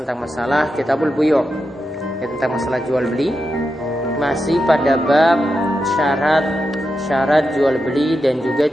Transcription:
0.20 0.64 D#2 soft
0.20 0.27 C6 soft
0.45 0.57 G3 soft
0.45 0.56 D#4 soft
0.45 0.56 A#4 soft
0.45 0.71 A#5 soft
0.71 1.15 A#2 soft
0.71 0.77 G5 soft
0.96 1.08 G3 soft
0.96 1.08 D#4 soft
0.96 1.08 A#4 soft
0.96 1.02 F5 soft
1.22 1.67 C2 soft
1.22 1.28 G5 soft
1.48 1.59 G3 soft
1.48 1.59 D#4 soft
1.48 1.59 C5 soft
1.48 1.54 F5 soft
1.73 2.18 G2 soft
1.73 2.26 D#5 medium
2.01 2.10 G3 soft
2.01 2.10 D#4 soft
2.01 2.10 C5 soft
2.24 2.69 D2 soft
2.24 2.51 C6 medium
2.50 2.61 A#3 soft
2.50 2.61 F4 soft
2.50 2.61 A#4 soft
2.50 2.75 A#5 medium
2.75 3.20 D2 soft
2.75 2.81 G5 medium
3.02 3.12 A#3 soft
3.02 3.12 F4 soft
3.02 3.11 A#4 soft
3.02 3.29 F5 soft
3.27 3.70 D#2 medium
3.27 3.55 G5 medium
3.52 3.63 A#3 soft
3.52 3.61 G4 soft
3.52 3.62 A#4 soft
3.52 3.77 F5 medium
3.78 4.20 A#2 soft
3.78 4.27 D#5 medium
4.02 4.13 A#3 soft
4.02 4.12 G4 soft
4.02 4.13 A#4 soft
4.27 4.73 D#2 medium
4.27 4.56 G3 soft
4.27 4.54 G4 soft
4.27 4.55 D#5 soft
4.27 4.34 G5 medium
4.52 4.79 A#3 soft
4.52 4.78 D#4 soft
4.52 4.78 A#4 soft
4.52 4.78 A#5 medium
4.78 5.24 F2 soft
4.78 5.06 C4 soft
4.78 5.05 F4 soft
4.78 5.06 F5 soft
4.78 5.04 D#6 medium
5.03 5.29 A3 soft
5.03 5.28 D#4 soft
5.03 5.28 D#5 soft
5.03 5.10 D6 medium
5.28 5.75 G2 medium
5.28 5.57 A#3 soft
5.28 5.55 D4 soft
5.28 5.57 A#4 soft
5.28 5.56 C6 medium
5.54 5.80 G3 soft
5.54 5.78 A#3 soft
5.54 5.80 D5 soft
5.54 5.79 A#5 medium
5.79 6.25 G2 soft
5.79 6.08 F3 soft
5.79 6.07 F4 soft
5.79 6.06 B4 soft
5.79 6.06 B5 medium
6.04 6.30 G3 soft
6.04 6.31 G4 soft
6.04 6.30 D5 soft
6.04 6.30 G5 medium
6.30 6.84 C2 soft
6.30 6.79 G3 soft
6.30 6.79 D#4 soft
6.30 6.85 A#4 soft
6.30 6.36 A5 medium
6.56 6.62 G5 soft
6.82 7.36 D#2 soft
6.82 7.37 G3 soft
6.82 7.36 D#4 soft
6.82 7.36 C5 soft
6.82 7.09 D#5 soft
7.08 7.34 G5 soft
7.34 8.14 F2 soft
7.34 7.87 F3 soft
7.34 7.89 D4 soft
7.34 7.89 A#4 soft
7.34 8.13 F5 soft
7.87 8.14 F3 soft
7.87 8.14 C4 soft
7.87 8.15 A4 soft
8.40 8.61 A#2 soft
8.40 8.61 D4 soft
8.40 8.61 G4 soft
8.40 8.61 A#4 soft
8.40 8.61 A#5 soft

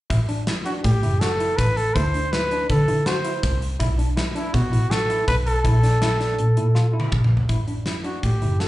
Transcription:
0.10 0.25 A1 medium
0.10 0.19 E4 medium
0.10 kick medium
0.10 closed hi-hat medium
0.29 0.38 D4 medium
0.29 closed hi-hat medium
0.47 0.57 E4 medium
0.47 snare loud
0.47 closed hi-hat medium
0.66 0.85 D4 medium
0.66 0.74 F#4 medium
0.66 closed hi-hat medium
0.84 0.99 A2 loud
0.84 1.22 G4 medium
0.84 kick medium
0.84 closed hi-hat medium
1.02 1.46 F#1 medium
1.02 1.12 E4 medium
1.02 closed hi-hat medium
1.20 1.31 F#4 medium
1.20 1.58 A4 medium
1.20 snare medium
1.20 closed hi-hat medium
1.40 1.59 E4 medium
1.40 closed hi-hat medium
1.57 1.73 A1 medium
1.57 1.78 B4 medium
1.57 kick loud
1.57 closed hi-hat medium
1.77 1.96 A4 medium
1.77 closed hi-hat medium
1.95 2.69 D2 medium
1.95 2.05 E4 medium
1.95 2.34 C5 loud
1.95 kick medium
1.95 closed hi-hat medium
2.14 2.24 D4 medium
2.14 closed hi-hat medium
2.32 2.42 E4 medium
2.32 2.69 B4 medium
2.32 snare loud
2.32 closed hi-hat medium
2.51 2.70 D4 medium
2.51 closed hi-hat medium
2.70 2.84 D3 medium
2.70 3.08 A4 medium
2.70 kick loud
2.70 closed hi-hat medium
2.88 3.32 D3 medium
2.88 2.97 E4 medium
2.88 closed hi-hat medium
3.06 3.16 F#4 medium
3.06 3.62 C5 medium
3.06 snare loud
3.06 closed hi-hat medium
3.25 3.43 E4 medium
3.25 closed hi-hat medium
3.43 3.72 C2 medium
3.43 kick loud
3.43 closed hi-hat medium
3.62 closed hi-hat medium
3.80 3.95 B1 medium
3.80 3.89 E4 medium
3.80 kick loud
3.80 closed hi-hat medium
3.98 4.08 D4 medium
3.98 closed hi-hat medium
4.17 4.26 E4 medium
4.17 snare loud
4.17 closed hi-hat medium
4.35 4.54 D4 medium
4.35 4.56 E4 medium
4.35 closed hi-hat medium
4.54 4.69 B2 loud
4.54 4.92 F#4 medium
4.54 kick loud
4.54 closed hi-hat medium
4.71 5.15 A1 medium
4.71 4.81 E4 medium
4.71 closed hi-hat medium
4.91 5.00 F#4 medium
4.91 5.27 A4 loud
4.91 snare loud
4.91 closed hi-hat medium
5.10 5.28 E4 medium
5.10 closed hi-hat medium
5.28 5.42 B1 medium
5.28 5.36 B4 loud
5.28 kick loud
5.28 closed hi-hat medium
5.46 7.09 A4 loud
5.46 closed hi-hat medium
5.64 6.38 A#1 loud
5.64 5.74 E4 medium
5.64 kick loud
5.64 closed hi-hat medium
5.83 5.92 D4 medium
5.83 snare soft
5.83 closed hi-hat medium
6.01 6.11 E4 medium
6.01 snare loud
6.01 closed hi-hat medium
6.20 6.39 D4 medium
6.20 snare soft
6.20 closed hi-hat soft
6.39 6.53 A#2 medium
6.39 closed hi-hat medium
6.57 7.01 A#2 medium
6.57 6.66 E4 medium
6.57 closed hi-hat medium
6.75 6.84 F4 medium
6.75 snare medium
6.93 7.12 E4 medium
7.00 high tom medium
7.12 7.41 A#1 medium
7.12 kick loud
7.12 mid tom medium
7.24 mid tom medium
7.37 floor tom medium
7.49 7.64 A1 medium
7.49 7.58 E4 medium
7.49 kick medium
7.49 closed hi-hat medium
7.67 7.77 D4 medium
7.67 closed hi-hat soft
7.86 7.95 E4 medium
7.86 snare loud
7.86 closed hi-hat medium
8.04 8.23 D4 medium
8.04 8.25 F#4 medium
8.04 closed hi-hat soft
8.23 8.38 A2 medium
8.23 8.61 G4 medium
8.23 kick medium
8.23 closed hi-hat medium
8.42 8.67 F#1 medium
8.42 8.51 E4 medium
8.42 closed hi-hat medium
8.60 8.67 F#4 medium
8.60 8.67 A4 medium
8.60 snare medium
8.60 closed hi-hat medium

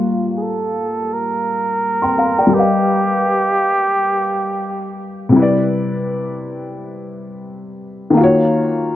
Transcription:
0.00 2.45 G3 medium
0.00 2.50 A#3 medium
0.00 0.32 F4 medium
0.00 2.48 F4 medium
0.00 2.47 G4 soft
0.00 1.81 F5 medium
0.37 0.43 G#4 medium
0.42 1.15 A4 loud
1.13 2.56 A#4 loud
2.02 2.17 G5 soft
2.02 2.16 C6 medium
2.18 2.38 F5 medium
2.18 2.37 A#5 medium
2.39 2.72 D5 soft
2.39 2.72 G5 medium
2.47 5.28 G3 medium
2.47 5.29 G4 medium
2.52 5.00 G4 medium
2.52 5.30 A#4 medium
2.52 5.32 B4 medium
2.57 5.33 D#5 medium
2.57 5.34 F5 medium
5.29 8.10 C3 medium
5.29 8.12 G3 medium
5.36 8.13 E4 medium
5.36 8.15 B4 medium
5.42 8.16 D5 medium
8.10 8.95 D#3 medium
8.10 8.95 A#3 medium
8.17 8.95 F4 medium
8.17 8.95 F#4 medium
8.24 8.95 C#5 medium

